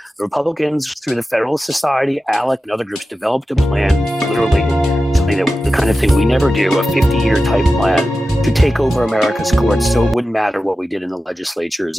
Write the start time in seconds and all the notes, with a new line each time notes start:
1.08 closed hi-hat
1.70 closed hi-hat
2.33 closed hi-hat
2.96 closed hi-hat
3.56 C#2 C#3 C#4 F4 A#4 F5, kick, closed hi-hat, muted conga, low conga
3.89 kick, closed hi-hat, high conga
4.07 closed hi-hat
4.20 cross-stick, closed hi-hat
4.38 high conga
4.51 D#2 C#3 C#4 F4 A#4, kick, closed hi-hat, high conga, low conga
4.68 C#3 C#4 F4 A#4, closed hi-hat
4.83 C#2, closed hi-hat, muted conga
5.15 F2, kick, closed hi-hat, high conga
5.31 closed hi-hat
5.47 cross-stick, closed hi-hat, muted conga
5.64 C#2, closed hi-hat
5.79 C2, closed hi-hat
5.95 closed hi-hat
6.07 C#2 C#3 C#4 F4 A#4 C#5 A#5, kick, closed hi-hat, muted conga, low conga
6.39 closed hi-hat, high conga
6.57 closed hi-hat
6.71 cross-stick, closed hi-hat
6.88 closed hi-hat, muted conga, high conga
7.01 C2 A#2 C#4 F4 A#4, kick, closed hi-hat, high conga, low conga
7.20 closed hi-hat
7.35 closed hi-hat
7.65 kick, closed hi-hat, high conga
7.82 closed hi-hat
7.96 cross-stick, closed hi-hat, muted conga
8.14 closed hi-hat, muted conga
8.29 G#1, closed hi-hat
8.46 closed hi-hat
8.59 A#1 F4 C#5 G#5, kick, closed hi-hat, muted conga, low conga
8.90 closed hi-hat, high conga
9.08 closed hi-hat
9.22 cross-stick, closed hi-hat
9.39 closed hi-hat, high conga
9.52 C#2 A#3 F4 G#4 C#5, kick, closed hi-hat, high conga, low conga
9.71 closed hi-hat
9.85 A#1, closed hi-hat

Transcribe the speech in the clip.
the Republicans, through the Federalist Society, ALEC, and other groups, developed a plan, literally something that the kind of thing we never do, a 50 year type plan to take over America's courts. So it wouldn't matter what we did in the legislatures.